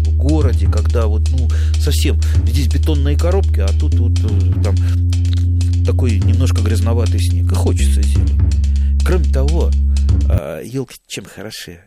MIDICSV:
0, 0, Header, 1, 3, 480
1, 0, Start_track
1, 0, Tempo, 483871
1, 46, Time_signature, 4, 2, 24, 8
1, 10297, End_track
2, 0, Start_track
2, 0, Title_t, "Analog synth bass"
2, 0, Program_c, 0, 38
2, 0, Note_on_c, 0, 39, 82
2, 3862, Note_off_c, 0, 39, 0
2, 3885, Note_on_c, 0, 41, 82
2, 7702, Note_off_c, 0, 41, 0
2, 7726, Note_on_c, 0, 37, 82
2, 10297, Note_off_c, 0, 37, 0
2, 10297, End_track
3, 0, Start_track
3, 0, Title_t, "Drums"
3, 46, Note_on_c, 9, 42, 31
3, 145, Note_off_c, 9, 42, 0
3, 285, Note_on_c, 9, 42, 69
3, 384, Note_off_c, 9, 42, 0
3, 408, Note_on_c, 9, 42, 41
3, 408, Note_on_c, 9, 45, 80
3, 507, Note_off_c, 9, 42, 0
3, 507, Note_off_c, 9, 45, 0
3, 527, Note_on_c, 9, 42, 30
3, 626, Note_off_c, 9, 42, 0
3, 649, Note_on_c, 9, 45, 69
3, 748, Note_off_c, 9, 45, 0
3, 767, Note_on_c, 9, 42, 68
3, 866, Note_off_c, 9, 42, 0
3, 889, Note_on_c, 9, 42, 39
3, 988, Note_off_c, 9, 42, 0
3, 1006, Note_on_c, 9, 42, 29
3, 1105, Note_off_c, 9, 42, 0
3, 1247, Note_on_c, 9, 42, 72
3, 1346, Note_off_c, 9, 42, 0
3, 1368, Note_on_c, 9, 42, 41
3, 1467, Note_off_c, 9, 42, 0
3, 1486, Note_on_c, 9, 42, 31
3, 1585, Note_off_c, 9, 42, 0
3, 1726, Note_on_c, 9, 42, 72
3, 1825, Note_off_c, 9, 42, 0
3, 1848, Note_on_c, 9, 42, 40
3, 1948, Note_off_c, 9, 42, 0
3, 1968, Note_on_c, 9, 42, 29
3, 2067, Note_off_c, 9, 42, 0
3, 2206, Note_on_c, 9, 42, 67
3, 2305, Note_off_c, 9, 42, 0
3, 2329, Note_on_c, 9, 42, 39
3, 2329, Note_on_c, 9, 45, 80
3, 2428, Note_off_c, 9, 42, 0
3, 2428, Note_off_c, 9, 45, 0
3, 2448, Note_on_c, 9, 42, 28
3, 2547, Note_off_c, 9, 42, 0
3, 2686, Note_on_c, 9, 42, 67
3, 2786, Note_off_c, 9, 42, 0
3, 2810, Note_on_c, 9, 42, 38
3, 2909, Note_off_c, 9, 42, 0
3, 2928, Note_on_c, 9, 42, 28
3, 3027, Note_off_c, 9, 42, 0
3, 3167, Note_on_c, 9, 42, 71
3, 3267, Note_off_c, 9, 42, 0
3, 3290, Note_on_c, 9, 42, 39
3, 3389, Note_off_c, 9, 42, 0
3, 3407, Note_on_c, 9, 42, 29
3, 3506, Note_off_c, 9, 42, 0
3, 3647, Note_on_c, 9, 42, 69
3, 3746, Note_off_c, 9, 42, 0
3, 3768, Note_on_c, 9, 42, 39
3, 3867, Note_off_c, 9, 42, 0
3, 3888, Note_on_c, 9, 42, 28
3, 3987, Note_off_c, 9, 42, 0
3, 4128, Note_on_c, 9, 42, 65
3, 4227, Note_off_c, 9, 42, 0
3, 4249, Note_on_c, 9, 42, 38
3, 4249, Note_on_c, 9, 45, 84
3, 4348, Note_off_c, 9, 42, 0
3, 4348, Note_off_c, 9, 45, 0
3, 4368, Note_on_c, 9, 42, 28
3, 4467, Note_off_c, 9, 42, 0
3, 4488, Note_on_c, 9, 45, 74
3, 4587, Note_off_c, 9, 45, 0
3, 4606, Note_on_c, 9, 42, 65
3, 4706, Note_off_c, 9, 42, 0
3, 4728, Note_on_c, 9, 42, 38
3, 4827, Note_off_c, 9, 42, 0
3, 4846, Note_on_c, 9, 42, 28
3, 4945, Note_off_c, 9, 42, 0
3, 5085, Note_on_c, 9, 42, 67
3, 5184, Note_off_c, 9, 42, 0
3, 5208, Note_on_c, 9, 42, 38
3, 5307, Note_off_c, 9, 42, 0
3, 5325, Note_on_c, 9, 42, 28
3, 5424, Note_off_c, 9, 42, 0
3, 5564, Note_on_c, 9, 42, 67
3, 5664, Note_off_c, 9, 42, 0
3, 5686, Note_on_c, 9, 42, 37
3, 5786, Note_off_c, 9, 42, 0
3, 5805, Note_on_c, 9, 42, 29
3, 5904, Note_off_c, 9, 42, 0
3, 6045, Note_on_c, 9, 42, 66
3, 6144, Note_off_c, 9, 42, 0
3, 6167, Note_on_c, 9, 42, 39
3, 6167, Note_on_c, 9, 45, 86
3, 6266, Note_off_c, 9, 42, 0
3, 6266, Note_off_c, 9, 45, 0
3, 6286, Note_on_c, 9, 42, 27
3, 6385, Note_off_c, 9, 42, 0
3, 6525, Note_on_c, 9, 42, 66
3, 6624, Note_off_c, 9, 42, 0
3, 6647, Note_on_c, 9, 42, 37
3, 6747, Note_off_c, 9, 42, 0
3, 6765, Note_on_c, 9, 42, 28
3, 6865, Note_off_c, 9, 42, 0
3, 7006, Note_on_c, 9, 42, 67
3, 7105, Note_off_c, 9, 42, 0
3, 7128, Note_on_c, 9, 42, 38
3, 7227, Note_off_c, 9, 42, 0
3, 7247, Note_on_c, 9, 42, 29
3, 7346, Note_off_c, 9, 42, 0
3, 7486, Note_on_c, 9, 42, 69
3, 7585, Note_off_c, 9, 42, 0
3, 7609, Note_on_c, 9, 42, 37
3, 7708, Note_off_c, 9, 42, 0
3, 7726, Note_on_c, 9, 42, 30
3, 7825, Note_off_c, 9, 42, 0
3, 7966, Note_on_c, 9, 42, 67
3, 8065, Note_off_c, 9, 42, 0
3, 8088, Note_on_c, 9, 42, 41
3, 8088, Note_on_c, 9, 45, 86
3, 8187, Note_off_c, 9, 42, 0
3, 8187, Note_off_c, 9, 45, 0
3, 8207, Note_on_c, 9, 42, 29
3, 8306, Note_off_c, 9, 42, 0
3, 8329, Note_on_c, 9, 45, 78
3, 8428, Note_off_c, 9, 45, 0
3, 8447, Note_on_c, 9, 42, 65
3, 8547, Note_off_c, 9, 42, 0
3, 8569, Note_on_c, 9, 42, 39
3, 8669, Note_off_c, 9, 42, 0
3, 8688, Note_on_c, 9, 42, 29
3, 8787, Note_off_c, 9, 42, 0
3, 8928, Note_on_c, 9, 42, 69
3, 9027, Note_off_c, 9, 42, 0
3, 9049, Note_on_c, 9, 42, 39
3, 9149, Note_off_c, 9, 42, 0
3, 9167, Note_on_c, 9, 42, 29
3, 9267, Note_off_c, 9, 42, 0
3, 9407, Note_on_c, 9, 42, 70
3, 9506, Note_off_c, 9, 42, 0
3, 9529, Note_on_c, 9, 42, 39
3, 9628, Note_off_c, 9, 42, 0
3, 9647, Note_on_c, 9, 42, 31
3, 9746, Note_off_c, 9, 42, 0
3, 9886, Note_on_c, 9, 42, 72
3, 9986, Note_off_c, 9, 42, 0
3, 10008, Note_on_c, 9, 42, 41
3, 10008, Note_on_c, 9, 45, 86
3, 10108, Note_off_c, 9, 42, 0
3, 10108, Note_off_c, 9, 45, 0
3, 10127, Note_on_c, 9, 42, 30
3, 10226, Note_off_c, 9, 42, 0
3, 10249, Note_on_c, 9, 45, 77
3, 10297, Note_off_c, 9, 45, 0
3, 10297, End_track
0, 0, End_of_file